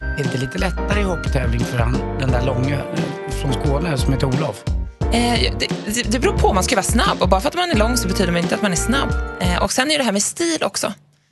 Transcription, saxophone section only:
2.28 2.93 D4 loud
2.28 2.93 D5 loud
2.96 3.61 G3 loud
2.96 3.61 G4 loud
3.65 3.92 A#3 medium
3.65 3.92 A#4 loud
3.99 4.48 A#3 medium
3.99 4.48 A#4 medium
7.75 8.39 A#3 loud
7.75 8.39 A#4 loud
8.42 9.06 G3 loud
8.42 9.06 G4 loud
9.11 9.38 A3 medium
9.11 9.38 A4 loud
9.44 9.65 A#3 medium
9.44 9.65 A#4 loud

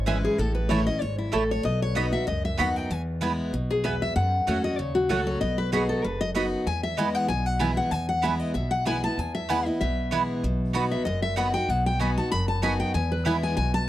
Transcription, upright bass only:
0.00 0.25 G#1 medium
0.39 0.88 A1 loud
1.02 1.29 G#1 medium
1.33 1.60 A1 medium
1.65 2.14 B1 loud
2.28 2.54 C#2 medium
2.59 2.86 D#2 medium
2.90 3.40 E2 loud
3.53 4.03 B1 medium
4.16 4.41 F#2 loud
4.48 4.74 E2 medium
4.79 5.06 D#2 medium
5.10 5.37 C#2 medium
5.42 5.91 B1 loud
6.04 6.54 F#1 medium
6.67 7.16 E2 loud
7.29 7.79 B1 loud
7.92 8.41 E2 loud
8.55 9.05 B1 medium
9.18 9.67 E2 loud
9.81 10.31 B1 medium
10.44 10.93 B1 loud
11.06 11.56 F#1 medium
11.69 12.18 B1 loud
12.32 12.81 F#1 medium
12.95 13.44 E2 loud
13.57 13.88 B1 medium

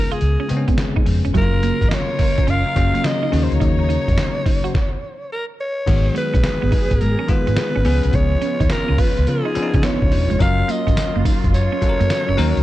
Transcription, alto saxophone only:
0.00 0.14 A#4 loud
0.12 0.69 G#4 medium
1.37 1.91 A#4 loud
1.89 1.96 D#5 medium
1.94 2.51 C#5 loud
2.50 3.08 F5 loud
3.06 3.45 D#5 loud
3.43 3.55 C5 medium
3.54 5.32 C#5 loud
5.32 5.45 A#4 medium
5.61 6.13 C#5 medium
6.18 7.03 B4 loud
7.01 7.32 A#4 medium
7.30 8.17 B4 loud
8.16 8.73 C#5 loud
8.72 9.01 A#4 loud
9.00 9.31 B4 loud
9.29 9.87 G#4 loud
9.85 10.43 C#5 loud
10.42 10.73 F5 loud
10.71 11.26 D#5 loud
11.54 12.62 C#5 loud

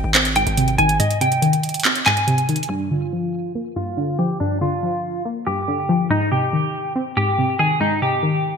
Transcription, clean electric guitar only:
0.00 0.11 G5 medium
0.36 0.76 G5 medium
0.78 0.97 G#5 medium
1.00 1.18 D#5 medium
1.21 1.81 G5 medium
2.06 2.66 G#5 medium
2.70 2.88 D4 loud
2.91 3.51 F4 medium
3.76 4.16 F4 medium
4.19 4.37 G4 medium
4.40 4.58 D4 medium
4.61 5.21 F4 medium
5.47 6.07 G4 medium
6.11 6.29 D#4 loud
6.32 6.92 G4 medium
7.17 7.57 G4 medium
7.59 7.78 G#4 medium
7.81 7.99 D#4 medium
8.02 8.57 G4 medium

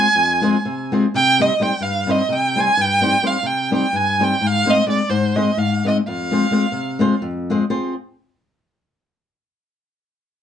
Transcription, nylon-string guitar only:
0.15 0.53 F2 medium
0.42 0.55 G#3 medium
0.42 0.55 C4 medium
0.42 0.55 F4 medium
0.42 0.56 G#4 medium
0.42 0.56 C5 medium
0.65 1.03 C3 medium
0.92 1.05 G#3 medium
0.92 1.05 C4 medium
0.92 1.05 F4 medium
0.92 1.05 G#4 medium
0.92 1.06 C5 medium
1.14 1.49 C3 medium
1.39 1.51 G3 medium
1.39 1.52 C4 medium
1.39 1.52 D#4 medium
1.39 1.52 G4 medium
1.39 1.52 C5 medium
1.60 1.72 G3 medium
1.60 1.72 C4 soft
1.60 1.72 D#4 medium
1.60 1.72 G4 medium
1.60 1.72 C5 medium
1.81 2.18 G2 medium
2.06 2.20 G3 medium
2.06 2.20 C4 medium
2.06 2.21 D#4 medium
2.06 2.21 G4 medium
2.06 2.21 C5 medium
2.29 2.67 C3 medium
2.56 2.69 G3 medium
2.56 2.70 C4 soft
2.56 2.70 D#4 medium
2.56 2.70 G4 medium
2.56 2.70 C5 medium
2.77 3.12 G2 medium
3.01 3.15 G3 medium
3.01 3.15 C4 medium
3.01 3.15 D#4 medium
3.01 3.15 G4 medium
3.01 3.15 C5 medium
3.22 3.36 G3 medium
3.22 3.36 C4 medium
3.22 3.36 D#4 medium
3.22 3.36 G4 medium
3.22 3.36 C5 medium
3.43 3.82 C3 medium
3.71 3.85 G3 medium
3.71 3.85 C4 medium
3.71 3.85 D#4 medium
3.71 3.85 G4 medium
3.71 3.85 C5 medium
3.93 4.31 G2 medium
4.19 4.34 G3 medium
4.19 4.34 C4 medium
4.19 4.34 D#4 medium
4.19 4.34 G4 medium
4.19 4.35 C5 medium
4.41 4.77 G#2 medium
4.65 4.79 G#3 medium
4.65 4.80 C4 medium
4.65 4.80 D#4 medium
4.65 4.80 G#4 medium
4.65 4.80 C5 medium
4.87 5.00 G#3 medium
4.87 5.00 C4 medium
4.87 5.00 D#4 medium
4.87 5.01 G#4 medium
4.87 5.01 C5 medium
5.09 5.47 G#2 medium
5.36 5.49 G#3 medium
5.36 5.50 C4 medium
5.36 5.50 D#4 medium
5.36 5.50 G#4 medium
5.36 5.50 C5 medium
5.57 5.96 G#2 medium
5.85 5.98 G#3 medium
5.85 5.99 C4 medium
5.85 5.99 D#4 medium
5.85 5.99 G#4 medium
5.85 5.99 C5 medium
6.08 6.42 F2 medium
6.31 6.44 G#3 medium
6.31 6.44 C4 medium
6.31 6.44 F4 medium
6.31 6.45 G#4 medium
6.31 6.45 C5 medium
6.51 6.64 G#3 medium
6.51 6.64 C4 medium
6.51 6.65 F4 medium
6.51 6.65 G#4 soft
6.51 6.65 C5 medium
6.72 7.10 C3 medium
6.99 7.13 G#3 medium
6.99 7.13 C4 medium
6.99 7.13 F4 medium
6.99 7.14 G#4 medium
6.99 7.14 C5 loud
7.22 7.60 F2 medium
7.50 7.63 G#3 medium
7.50 7.63 C4 medium
7.50 7.63 F4 medium
7.50 7.63 G#4 medium
7.50 7.64 C5 medium
7.70 7.94 C4 medium
7.70 7.94 F4 medium
7.70 7.94 G#4 medium
7.70 7.94 C5 medium

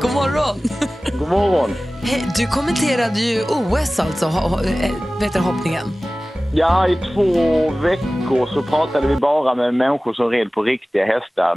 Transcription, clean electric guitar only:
0.03 0.26 D4 medium
0.03 0.26 F#4 medium
0.03 0.27 B4 medium
0.69 0.93 C#4 medium
0.69 0.93 E4 medium
0.69 0.93 A4 medium
1.36 1.59 C#4 medium
1.36 1.60 E4 medium
1.36 1.60 A4 medium
2.02 2.26 B3 medium
2.02 2.26 E4 medium
2.02 2.26 G#4 medium
2.69 2.93 B3 medium
2.69 2.93 E4 medium
2.69 2.93 G#4 medium
3.35 3.59 C#4 medium
3.35 3.59 E4 medium
3.35 3.60 A4 medium
4.02 4.26 C#4 medium
4.02 4.26 E4 medium
4.02 4.26 A4 medium
4.68 4.92 B3 medium
4.68 4.92 E4 medium
4.68 4.92 G#4 medium
5.35 5.59 B3 medium
5.35 5.59 E4 medium
5.35 5.59 B4 medium
6.02 6.25 C#4 medium
6.02 6.26 E4 medium
6.02 6.26 A4 medium
6.69 6.92 C#4 medium
6.69 6.92 E4 medium
6.69 6.93 A4 medium
7.35 7.59 B3 medium
7.35 7.59 E4 medium
7.35 7.59 G#4 medium
8.02 8.25 B3 medium
8.02 8.25 E4 medium
8.02 8.26 G#4 medium
8.68 8.92 C#4 medium
8.68 8.92 E4 medium
8.68 8.92 A4 medium

